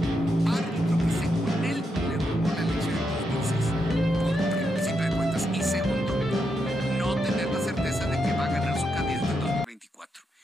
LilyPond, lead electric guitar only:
\new Staff \with { instrumentName = "Lead electric guitar" } { \time 4/4 \key a \minor \tempo 4 = 124 r1 | r1 | c''8. d''4 d''16 e''4 r8 d''8 | c''8. a'16 g'8. c''16 c''8. d''16 c''8. r16 |
e''8. f''4 f''16 g''4 r8 f''8 | }